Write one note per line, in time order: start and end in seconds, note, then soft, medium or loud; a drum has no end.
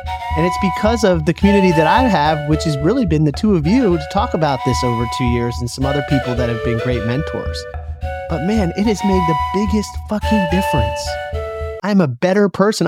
0.04 0.18 F#5 medium
0.04 0.19 A#5 medium
0.04 bombo low medium
0.19 1.11 F#5 medium
0.19 0.34 A#5 loud
0.31 1.11 B5 loud
0.31 bombo low medium
0.59 bombo low soft
0.86 bombo low medium
1.14 bombo low medium
1.42 1.68 D5 medium
1.42 1.68 A5 loud
1.42 bombo low medium
1.70 2.21 D5 medium
1.70 2.20 A5 loud
1.70 bombo low medium
1.97 bombo low medium
2.25 2.50 D5 medium
2.25 2.50 F#5 medium
2.25 bombo low medium
2.51 3.03 A4 medium
2.51 3.02 E5 medium
2.51 bombo low medium
2.80 bombo low soft
3.07 bombo low medium
3.34 bombo rim soft
3.34 bombo low medium
3.49 bombo low soft
3.62 3.71 C#5 medium
3.62 3.70 F#5 medium
3.62 bombo low medium
3.68 3.81 E5 medium
3.68 3.80 A5 medium
3.78 3.91 C#5 medium
3.78 3.90 F#5 medium
3.90 4.48 C#5 medium
3.90 4.46 F#5 medium
3.90 bombo low soft
4.18 bombo low medium
4.45 4.59 F#5 medium
4.45 4.60 A#5 medium
4.58 5.54 F#5 medium
4.58 5.54 B5 loud
4.73 bombo low medium
5.00 bombo low medium
5.27 bombo low medium
5.54 bombo low medium
5.82 6.07 D5 loud
5.82 6.07 F#5 loud
5.82 bombo low medium
6.09 6.25 D5 medium
6.09 6.24 F#5 loud
6.09 bombo low medium
6.23 6.36 B4 medium
6.23 6.36 E5 medium
6.36 6.79 A4 medium
6.36 6.81 D5 medium
6.36 bombo low medium
6.64 bombo low medium
6.78 6.91 B4 medium
6.78 6.92 E5 medium
6.91 7.70 B4 medium
6.91 7.71 D5 medium
6.91 bombo low medium
7.19 bombo low medium
7.46 bombo low medium
7.74 bombo rim soft
7.74 bombo low medium
7.88 bombo low medium
8.02 8.27 C#5 medium
8.02 8.27 F#5 medium
8.02 bombo low medium
8.29 8.81 C#5 medium
8.29 8.80 F#5 medium
8.29 bombo low soft
8.57 bombo low medium
8.84 8.92 F#5 medium
8.84 8.90 A#5 loud
8.84 bombo low medium
8.97 9.91 F#5 medium
8.97 9.10 A#5 loud
9.10 9.90 B5 loud
9.10 bombo low medium
9.39 bombo low soft
9.67 bombo low medium
9.95 bombo low medium
10.22 10.48 D5 loud
10.22 10.48 A5 loud
10.22 bombo low medium
10.49 11.02 D5 medium
10.49 11.00 A5 loud
10.49 bombo low medium
10.78 bombo low medium
11.05 11.31 D5 medium
11.05 11.31 F#5 medium
11.05 bombo low medium
11.33 11.80 A4 medium
11.33 11.80 E5 medium
11.33 bombo low medium
11.61 bombo low soft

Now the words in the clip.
And it's because of the community that I have, which has really been the two of you to talk about this over two years and some other people that have been great mentors. But man, it has made the biggest fucking difference. I'm a better person.